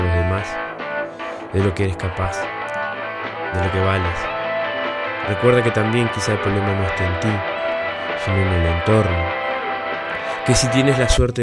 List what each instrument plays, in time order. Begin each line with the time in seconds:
Already playing: fingered electric bass A2, twelve-string acoustic guitar E3, overdriven electric guitar A3
0.00 twelve-string acoustic guitar C4, overdriven electric guitar E4 A4
0.38 fingered electric bass A1, overdriven electric guitar A2 E3 A3, twelve-string acoustic guitar C4 E4, kick, closed hi-hat
0.69 fingered electric bass A1, overdriven electric guitar A2 E3
0.78 fingered electric bass D2, overdriven electric guitar D3 A3 D4, twelve-string acoustic guitar E3 C4 E4, snare, closed hi-hat
0.99 fingered electric bass A1, overdriven electric guitar A2 E3, twelve-string acoustic guitar A3 C4 E4
1.19 fingered electric bass A1, overdriven electric guitar A2 E3, twelve-string acoustic guitar A3 C4 E4, kick, closed hi-hat
1.29 fingered electric bass A1, overdriven electric guitar A2 E3, snare
1.40 fingered electric bass A1, overdriven electric guitar A2 E3, twelve-string acoustic guitar A3 C4 E4
1.50 fingered electric bass A1, overdriven electric guitar A2 E3
1.59 fingered electric bass C2, overdriven electric guitar C3 G3, twelve-string acoustic guitar E3 A3 C4 E4, snare, closed hi-hat
1.70 fingered electric bass A1, overdriven electric guitar A2 E3
1.79 fingered electric bass A1, overdriven electric guitar A2 E3
1.90 fingered electric bass A1, overdriven electric guitar A2 E3
2.00 fingered electric bass D#2, twelve-string acoustic guitar A2 E3 A3 C4 E4, overdriven electric guitar D#3 A#3, kick, closed hi-hat
2.10 fingered electric bass A1, overdriven electric guitar A2 E3
2.21 fingered electric bass C2, overdriven electric guitar C3 G3
2.31 fingered electric bass G2, overdriven electric guitar G3 D4, kick
2.42 fingered electric bass A1, overdriven electric guitar A2 E3 A3, twelve-string acoustic guitar C4 E4, snare, closed hi-hat
2.61 fingered electric bass D2, overdriven electric guitar D3 A3 D4, twelve-string acoustic guitar C4 E4, kick
2.82 twelve-string acoustic guitar E3 A3 C4 E4, closed hi-hat
2.92 fingered electric bass C2, overdriven electric guitar C3 G3, kick
3.02 fingered electric bass A1, overdriven electric guitar A2 E3 A3, twelve-string acoustic guitar C4 E4
3.22 fingered electric bass C2, overdriven electric guitar C3 G3, twelve-string acoustic guitar E3 A3 C4 E4, snare, closed hi-hat
3.33 fingered electric bass E2, overdriven electric guitar E3 B3, kick
3.42 fingered electric bass G2, overdriven electric guitar G3 D4 G4
3.63 fingered electric bass A2, overdriven electric guitar A2 E3 C4 E4 A4, twelve-string acoustic guitar A3, upright piano C4 E4 A4 C5, tonewheel organ C4 E4 A4 E5, kick, crash
3.83 overdriven electric guitar A2 E3 C4 E4 A4, twelve-string acoustic guitar A3, kick, ride
4.03 fingered electric bass A2, overdriven electric guitar A2 E3 C4 E4 A4, twelve-string acoustic guitar A3, upright piano C4 E4 A4 D5, snare, ride
4.24 fingered electric bass E2, overdriven electric guitar A2 E3 C4 E4 A4, lead electric guitar E5, kick, ride
4.43 fingered electric bass A2, overdriven electric guitar A2 E3 C4 E4 A4, upright piano C4 E4 A4 C5, ride
4.63 fingered electric bass A2, overdriven electric guitar A2 E3 C4 E4 A4, twelve-string acoustic guitar A3, lead electric guitar D5, ride
4.74 fingered electric bass C3, snare
4.84 overdriven electric guitar A2 E3 C4 E4 A4, upright piano C4 E4 A4 C5, snare, ride
5.04 overdriven electric guitar A2 E3 C4 E4 A4, twelve-string acoustic guitar A3, lead electric guitar C5, ride
5.24 overdriven electric guitar G2 D3 G3 B3 D4 G4, fingered electric bass G2, upright piano B3 D4 G4 B4, tonewheel organ B3 D4 G4 D5, lead electric guitar D5, kick, ride
5.44 overdriven electric guitar G2 D3 G3 B3 D4 G4, lead electric guitar D5, kick, ride
5.65 fingered electric bass G2, overdriven electric guitar G2 D3 G3 B3 D4 G4, upright piano B3 D4 G4 B4, snare, ride
5.85 fingered electric bass D2, overdriven electric guitar G2 D3 G3 B3 D4 G4, lead electric guitar B4, kick, ride
6.06 overdriven electric guitar G2 D3 G3 B3 D4 G4, fingered electric bass G2, upright piano B3 D4 G4 B4, ride
6.26 overdriven electric guitar G2 D3 G3 B3 D4 G4, fingered electric bass G2, ride
6.35 fingered electric bass B2, snare
6.46 overdriven electric guitar G2 D3 G3 B3 D4 G4, upright piano B3 D4 G4 B4, snare, ride
6.66 overdriven electric guitar E2 B2 E3 G3 B3 E4, fingered electric bass E2, upright piano B3 E4 G4 B4, tonewheel organ B3 E4 G4 E5, kick, ride
6.87 overdriven electric guitar E2 B2 E3 G3 B3 E4, crash
7.07 overdriven electric guitar E2 B2 E3 G3 B3 E4, kick, ride
7.27 overdriven electric guitar E2 B2 E3 G3 B3 E4, fingered electric bass E2, upright piano B3 E4 G4 D5, snare, ride
7.47 fingered electric bass B1, overdriven electric guitar E2 B2 E3 G3 B3 E4, lead electric guitar E5, kick, ride
7.66 overdriven electric guitar E2 B2 E3 G3 B3 E4, fingered electric bass E2, upright piano B3 E4 G4 B4, ride
7.88 overdriven electric guitar E2 B2 E3 G3 B3 E4, fingered electric bass E2, lead electric guitar D5, ride
7.98 fingered electric bass G2
8.08 overdriven electric guitar E2 B2 E3 G3 B3 E4, upright piano B3 E4 G4 B4, snare, ride
8.28 fingered electric bass C2, overdriven electric guitar C3 E3 G3 C4 E4, upright piano C4 E4 G4 C5, tonewheel organ C4 E4 G4 E5, lead electric guitar C5, kick, crash
8.48 overdriven electric guitar C3 E3 G3 C4 E4, lead electric guitar D5
8.69 overdriven electric guitar C3 E3 G3 C4 E4, lead electric guitar D5, kick, ride
8.89 fingered electric bass C2, overdriven electric guitar C3 E3 G3 C4 E4, upright piano C4 E4 G4 D5, snare, ride
9.09 fingered electric bass G2, overdriven electric guitar C3 E3 G3 C4 E4, lead electric guitar C5, kick, ride
9.29 fingered electric bass C2, overdriven electric guitar C3 E3 G3 C4 E4, upright piano C4 E4 G4 C5, ride
9.50 fingered electric bass C2, overdriven electric guitar C3 E3 G3 C4 E4, ride
9.60 fingered electric bass E2
9.70 overdriven electric guitar C3 E3 G3 C4 E4, upright piano C4 E4 G4 C5, kick
9.81 mid tom
9.90 overdriven electric guitar C3 E3 G3 C4 E4, snare
10.01 floor tom
10.10 fingered electric bass A1, overdriven electric guitar A2 E3 A3 C4 E4, upright piano C4 E4 A4 C5, tonewheel organ C4 E4 A4 E5, kick, crash
10.31 overdriven electric guitar A2 E3 A3 C4 E4, kick, ride
10.51 fingered electric bass A1, overdriven electric guitar A2 E3 A3 C4 E4, upright piano C4 E4 A4 C5, snare, ride
10.72 fingered electric bass E2, overdriven electric guitar A2 E3 A3 C4 E4, lead electric guitar E5, kick, ride
10.91 fingered electric bass A1, overdriven electric guitar A2 E3 A3 C4 E4, upright piano C4 E4 A4 C5, ride
11.11 fingered electric bass A1, overdriven electric guitar A2 E3 A3 C4 E4, lead electric guitar D5, ride